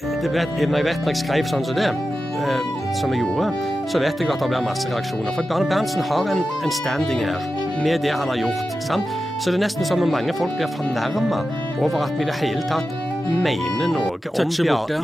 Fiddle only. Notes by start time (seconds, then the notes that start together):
0.02 D4
0.24 C4
0.36 E4
0.72 C4
1.05 F#4
1.28 G4
1.38 F#4 G4
1.63 E4
1.75 F#4
1.98 G4
2.11 F#4
2.33 A4
2.45 B4
2.76 F#4 G4
3.10 B4
3.15 A4
3.50 G4
3.84 E4
4.20 E4
4.41 D4
4.54 F#4
4.75 G4
4.87 F#4
5.23 F#4
5.58 D4
5.81 F#4
6.16 A4
6.28 A4
6.51 C5
6.63 B4
6.98 E4
7.21 D4
7.33 F#4
7.55 G4
7.68 F#4
8.02 F#4
8.24 E4
8.38 F#4
8.72 E4
8.94 G4
9.07 A4
9.75 E4
9.97 D4
10.10 F#4
10.32 G4
10.44 F#4
10.79 F#4
11.02 E4
11.15 D4
11.37 C4
11.49 E4
11.73 D4
11.84 C4
12.07 D4
12.18 F#4
12.41 G4
12.53 F#4
12.76 E4
12.88 F#4
13.10 G4
13.23 F#4
13.45 A4
13.58 B4
13.92 G4